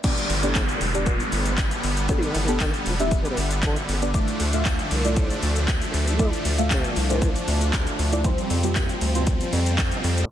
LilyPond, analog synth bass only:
\new Staff \with { instrumentName = "Analog synth bass" } { \clef bass \time 4/4 \key g \mixolydian \tempo 4 = 117 r8 g,,4 e,,4 g,,4 g,,8~ | g,,8 g,,4 e,,4 g,,4 g,,8~ | g,,8 d,4 c,4 d,4 d,8~ | d,8 d,4 c,4 d,4 d,8~ |
d,8 f,4 d,4 f,4 f,8 | }